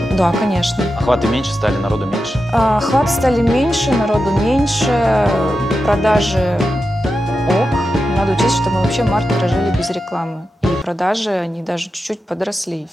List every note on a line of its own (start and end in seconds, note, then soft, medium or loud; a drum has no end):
0.00 0.57 C#4 medium
0.00 0.57 F4 medium
0.00 0.57 A#4 medium
0.00 0.57 C#5 medium
0.00 0.26 D#5 medium
0.10 0.29 G#1 medium
0.10 kick medium
0.10 closed hi-hat medium
0.25 0.60 G#5 medium
0.32 0.44 F4 medium
0.32 0.45 A#4 medium
0.32 0.45 C#5 medium
0.32 snare loud
0.32 closed hi-hat medium
0.44 muted fingered electric bass stroke soft
0.55 0.74 A#1 medium
0.55 0.79 F5 medium
0.55 kick medium
0.55 closed hi-hat medium
0.68 closed hi-hat soft
0.78 0.97 C#2 medium
0.78 1.21 F5 medium
0.78 snare loud
0.78 closed hi-hat medium
1.00 1.39 C#2 medium
1.00 1.52 C#4 medium
1.00 1.52 F4 medium
1.00 1.52 A#4 medium
1.00 1.52 C#5 medium
1.00 kick medium
1.00 closed hi-hat medium
1.22 1.34 F4 medium
1.22 1.35 A#4 medium
1.22 1.35 C#5 medium
1.22 1.66 C#5 medium
1.22 snare loud
1.22 closed hi-hat medium
1.45 1.64 G#1 medium
1.45 closed hi-hat medium
1.67 1.90 A#1 medium
1.67 2.36 C#4 medium
1.67 2.36 F4 medium
1.67 2.36 A#4 medium
1.67 2.36 C#5 medium
1.67 2.15 C#5 medium
1.67 kick loud
1.67 snare loud
1.67 closed hi-hat medium
1.90 2.09 G#1 medium
1.90 kick medium
1.90 closed hi-hat medium
2.12 2.24 F4 medium
2.12 2.25 A#4 medium
2.12 2.25 C#5 medium
2.12 2.60 D#5 medium
2.12 snare loud
2.12 closed hi-hat medium
2.23 muted fingered electric bass stroke soft
2.34 2.54 A#1 medium
2.34 kick medium
2.34 closed hi-hat medium
2.47 closed hi-hat soft
2.57 2.67 C2 medium
2.57 2.79 G#3 medium
2.57 2.79 F4 medium
2.57 3.02 C#5 medium
2.57 kick medium
2.57 snare medium
2.68 2.78 C2 medium
2.80 3.32 C#4 medium
2.80 3.01 D#4 medium
2.80 3.32 F4 medium
2.80 3.32 A#4 medium
2.80 3.32 C#5 medium
2.88 3.00 A#1 medium
2.88 snare medium
3.02 3.11 C2 medium
3.02 3.45 F3 medium
3.02 3.45 C#4 medium
3.02 3.14 F4 medium
3.02 3.14 A#4 medium
3.02 3.14 C#5 medium
3.02 mid tom medium
3.06 3.51 F5 medium
3.17 floor tom medium
3.24 3.34 C#2 medium
3.36 3.45 C2 medium
3.47 3.76 C#2 medium
3.47 3.64 D#4 medium
3.47 3.65 F4 medium
3.47 3.65 G#4 medium
3.47 3.64 C#5 medium
3.47 4.17 G#5 loud
3.47 kick loud
3.47 snare loud
3.47 crash medium
3.69 4.04 D#4 medium
3.69 4.04 F4 medium
3.69 4.04 G#4 medium
3.69 4.04 C#5 medium
3.69 closed hi-hat medium
3.81 4.00 C2 medium
3.81 closed hi-hat soft
3.91 4.03 D#4 medium
3.91 4.04 F4 medium
3.91 4.04 C#5 medium
3.91 finger snap medium
3.91 snare loud
3.91 closed hi-hat medium
4.14 4.24 C#2 medium
4.14 4.83 D#4 medium
4.14 4.83 F4 medium
4.14 4.83 G#4 medium
4.14 4.83 A#4 medium
4.14 4.40 A#5 medium
4.14 kick medium
4.14 closed hi-hat medium
4.25 4.35 D#2 medium
4.25 snare soft
4.35 4.55 C#2 medium
4.35 6.78 G#2 medium
4.35 6.78 F3 medium
4.35 6.78 D#4 medium
4.35 4.82 G#5 loud
4.35 kick medium
4.35 snare loud
4.35 closed hi-hat medium
4.58 4.77 G#1 medium
4.58 kick medium
4.58 closed hi-hat medium
4.80 5.00 C2 medium
4.80 4.93 D#4 medium
4.80 4.93 F4 medium
4.80 4.93 C#5 medium
4.80 5.24 F5 loud
4.80 finger snap medium
4.80 snare loud
4.80 closed hi-hat medium
5.03 5.22 C2 medium
5.03 closed hi-hat medium
5.14 closed hi-hat medium
5.26 5.54 C#2 loud
5.26 5.43 D#4 medium
5.26 5.43 F4 medium
5.26 5.43 G#4 medium
5.26 5.96 C#5 medium
5.26 5.43 D#5 medium
5.26 kick loud
5.26 snare loud
5.26 closed hi-hat medium
5.48 5.83 D#4 medium
5.48 5.83 F4 medium
5.48 5.83 G#4 medium
5.48 5.83 C#5 medium
5.48 closed hi-hat medium
5.58 5.68 C2 medium
5.58 closed hi-hat medium
5.70 5.89 C#2 loud
5.70 5.82 D#4 medium
5.70 5.82 F4 medium
5.70 5.83 C#5 medium
5.70 finger snap medium
5.70 snare loud
5.70 closed hi-hat medium
5.92 6.12 D#2 medium
5.92 6.61 D#4 medium
5.92 6.62 F4 medium
5.92 6.61 G#4 medium
5.92 6.61 C#5 medium
5.92 6.18 D#5 medium
5.92 kick medium
5.92 closed hi-hat medium
6.04 snare soft
6.15 6.39 C#2 medium
6.15 6.49 F5 medium
6.15 kick medium
6.15 snare loud
6.15 closed hi-hat medium
6.36 6.57 G#1 medium
6.36 kick medium
6.36 closed hi-hat medium
6.59 6.79 C2 loud
6.59 6.72 D#4 medium
6.59 6.72 F4 medium
6.59 6.72 C#5 medium
6.59 7.03 F5 loud
6.59 finger snap medium
6.59 snare loud
6.59 closed hi-hat medium
6.82 7.01 G#1 medium
6.82 closed hi-hat medium
7.04 7.33 A#1 loud
7.04 9.47 C#3 medium
7.04 9.47 A#3 medium
7.04 7.22 C#4 medium
7.04 9.47 F4 loud
7.04 7.22 F4 medium
7.04 7.22 A#4 medium
7.04 7.23 C#5 medium
7.04 7.69 G#5 loud
7.04 kick loud
7.04 snare loud
7.04 closed hi-hat medium
7.26 7.62 C#4 medium
7.26 7.62 F4 medium
7.26 7.62 A#4 medium
7.26 7.33 D5 medium
7.26 closed hi-hat medium
7.33 7.65 D#5 medium
7.38 7.48 A#1 medium
7.38 closed hi-hat medium
7.49 7.68 A#2 loud
7.49 7.61 F4 medium
7.49 7.62 A#4 medium
7.49 7.62 C#5 medium
7.49 finger snap medium
7.49 snare loud
7.49 closed hi-hat medium
7.71 7.91 F2 medium
7.71 8.41 C#4 medium
7.71 8.41 F4 medium
7.71 8.41 A#4 medium
7.71 8.41 D#5 medium
7.71 7.97 A#5 loud
7.71 kick medium
7.71 closed hi-hat medium
7.84 snare soft
7.94 8.13 C#2 medium
7.94 8.17 G#3 medium
7.94 8.16 F4 medium
7.94 8.41 G#5 loud
7.94 kick medium
7.94 snare loud
7.94 closed hi-hat medium
8.16 8.36 G#1 medium
8.16 8.39 D#4 medium
8.16 kick medium
8.16 closed hi-hat medium
8.38 8.68 A#1 medium
8.38 8.83 F3 medium
8.38 8.82 C#4 medium
8.38 8.51 F4 medium
8.38 8.51 A#4 medium
8.38 8.51 C#5 loud
8.38 8.86 A#5 loud
8.38 finger snap medium
8.38 snare loud
8.38 closed hi-hat medium
8.62 closed hi-hat medium
8.72 8.84 G#1 medium
8.72 closed hi-hat medium
8.84 9.13 A#1 loud
8.84 9.01 C#4 medium
8.84 9.01 F4 medium
8.84 9.02 A#4 medium
8.84 9.02 C#5 medium
8.84 9.53 F5 loud
8.84 kick loud
8.84 snare loud
8.84 closed hi-hat medium
9.07 9.41 C#4 medium
9.07 9.41 F4 medium
9.07 9.42 A#4 medium
9.07 9.42 C#5 medium
9.07 kick loud
9.07 closed hi-hat medium
9.17 9.27 A#1 medium
9.17 closed hi-hat medium
9.28 9.48 A#2 loud
9.28 9.41 F4 medium
9.28 9.41 A#4 medium
9.28 9.42 C#5 loud
9.28 finger snap medium
9.28 snare loud
9.28 closed hi-hat medium
9.51 9.71 F2 medium
9.51 9.74 C#4 medium
9.51 9.74 F4 medium
9.51 9.74 A#4 medium
9.51 9.74 D#5 medium
9.51 9.74 F#5 medium
9.51 kick medium
9.51 closed hi-hat medium
9.64 snare soft
9.74 10.38 F5 medium
9.74 kick loud
9.74 crash medium
10.63 10.82 C#2 loud
10.63 10.82 D#4 medium
10.63 10.82 F4 medium
10.63 10.82 G#4 medium
10.63 10.82 C#5 loud
10.63 10.82 C#5 medium
10.63 kick loud
10.63 snare loud
10.63 crash loud
10.75 closed hi-hat soft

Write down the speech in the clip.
Да, конечно. Охваты меньше стали, народу меньше? А, охваты стали меньше, народу меньше, продажи ок. Надо учесть, что мы вообще март прожили без рекламы. И продажи, они даже чуть-чуть подросли.